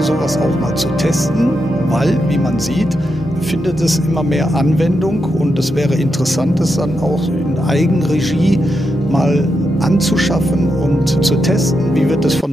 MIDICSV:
0, 0, Header, 1, 5, 480
1, 0, Start_track
1, 0, Key_signature, -3, "minor"
1, 0, Tempo, 500000
1, 11913, End_track
2, 0, Start_track
2, 0, Title_t, "Soft synth lead"
2, 0, Program_c, 0, 80
2, 0, Note_on_c, 0, 63, 97
2, 1198, Note_off_c, 0, 63, 0
2, 2128, Note_on_c, 0, 67, 95
2, 3869, Note_off_c, 0, 67, 0
2, 3914, Note_on_c, 0, 67, 98
2, 5265, Note_on_c, 0, 68, 92
2, 5279, Note_off_c, 0, 67, 0
2, 5693, Note_on_c, 0, 72, 109
2, 5707, Note_off_c, 0, 68, 0
2, 6590, Note_off_c, 0, 72, 0
2, 9314, Note_on_c, 0, 72, 106
2, 10197, Note_on_c, 0, 70, 86
2, 10211, Note_off_c, 0, 72, 0
2, 11106, Note_on_c, 0, 68, 95
2, 11121, Note_off_c, 0, 70, 0
2, 11758, Note_on_c, 0, 70, 90
2, 11773, Note_off_c, 0, 68, 0
2, 11913, Note_off_c, 0, 70, 0
2, 11913, End_track
3, 0, Start_track
3, 0, Title_t, "Synth texture"
3, 0, Program_c, 1, 99
3, 0, Note_on_c, 1, 60, 79
3, 0, Note_on_c, 1, 72, 76
3, 2112, Note_off_c, 1, 60, 0
3, 2112, Note_off_c, 1, 72, 0
3, 11913, End_track
4, 0, Start_track
4, 0, Title_t, "Analog synth pad"
4, 0, Program_c, 2, 89
4, 0, Note_on_c, 2, 51, 76
4, 0, Note_on_c, 2, 53, 59
4, 0, Note_on_c, 2, 74, 67
4, 3760, Note_on_c, 2, 60, 80
4, 4427, Note_off_c, 2, 74, 0
4, 11913, Note_off_c, 2, 51, 0
4, 11913, Note_off_c, 2, 53, 0
4, 11913, Note_off_c, 2, 60, 0
4, 11913, End_track
5, 0, Start_track
5, 0, Title_t, "Synth drone"
5, 0, Program_c, 3, 95
5, 0, Note_on_c, 3, 36, 63
5, 0, Note_on_c, 3, 43, 64
5, 2065, Note_off_c, 3, 36, 0
5, 2070, Note_off_c, 3, 43, 0
5, 2077, Note_on_c, 3, 36, 71
5, 2082, Note_on_c, 3, 43, 69
5, 11913, Note_off_c, 3, 36, 0
5, 11913, Note_off_c, 3, 43, 0
5, 11913, End_track
0, 0, End_of_file